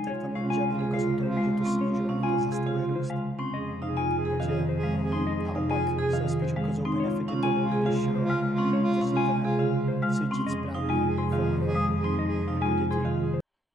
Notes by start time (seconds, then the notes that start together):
Already playing: G#3 G#5
0.07 C#2 F4 C#5
0.35 C3 C#4 F4 F5
0.50 F4 G#5
0.67 F4
0.79 C3 G#4
0.93 C#3 F4 F5
0.97 F4
1.23 C5
1.28 F4
1.37 G#3 F5
1.58 F4
1.65 C4 C#4 C6
1.81 C#5
1.88 F4
2.09 C3 C#4 F5
2.18 F4
2.23 F4 G#5
2.48 C3 F4 G#4
2.66 C#3 F4 F5
2.79 F4
2.95 C5
3.09 G#3 F4 F5
3.39 C4 C#4 C6
3.53 F2 G#4 D#5
3.82 C3 D#4 G#4 F5
3.96 F4 G#5
4.14 G#4
4.25 C3 G#4
4.40 D#3 F4 F5
4.44 G#4
4.69 C5
4.74 G#4
4.83 G#3 F5
5.04 G#4
5.12 C4 D#4 C6
5.27 D#5
5.35 G#4
5.55 C3 D#4 F5
5.65 G#4
5.70 F4 G#5
5.95 C3 G#4
6.13 D#3 F4 F5
6.25 G#4
6.42 C5
6.56 G#3 G#4 F5
6.85 C4 D#4 C6
7.00 C#2 F4 C#5
7.28 C3 C#4 F4 F5
7.43 F4 G#5
7.61 F4
7.72 C3 G#4
7.86 C#3 F4 F5
7.90 F4
8.15 C5
8.21 F4
8.29 G#3 F5 F6
8.51 F4
8.58 C4 C#4 C6
8.73 C#5
8.80 F4
9.01 C3 C#4 F5
9.11 F4
9.16 F4 G#5
9.41 F4 G#4
9.45 C3
9.59 C#3 F4 F5
9.71 F4
9.88 C5
10.01 G#3 F4 F5 F6
10.31 C4 C#4 C6
10.46 F2 G#4 D#5
10.74 C3 D#4 G#4 F5
10.89 G#3 F4 G#5
11.06 G#4
11.18 C3 G#4 C6
11.32 D#3 F4 F5
11.36 G#4
11.62 C5
11.66 G#4
11.75 G#3 F5 D#6
11.96 G#4
12.04 C4 D#4 C6
12.19 D#5
12.26 G#4
12.47 C3 D#4 F5
12.56 G#4
12.62 G#3 F4 G#5
12.86 G#4
12.91 C3 G#4 C6
13.05 D#3 F4 F5
13.17 G#4
13.34 C5